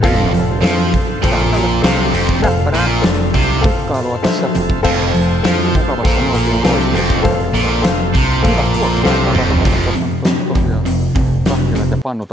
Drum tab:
CC |----------------|----------------|x---------------|----------------|
HH |o-o-o-o-o-o-o-o-|o-o-o-o-o-o-o-o-|--o-o-o-o-o-o-o-|o-o-o-o-o-o-----|
SD |----o-------o---|----o-------o---|----o-------o---|----o-------o---|
T2 |----------------|----------------|----------------|--------------o-|
FT |----------------|----------------|----------------|---------------o|
BD |o-----o-o------o|o-----o-o------o|o-----o-o------o|o-----o-o-------|

CC |----------------|
HH |o-o-o-o-o-o-o-o-|
SD |----o-------o---|
T2 |----------------|
FT |----------------|
BD |o-----o---o-----|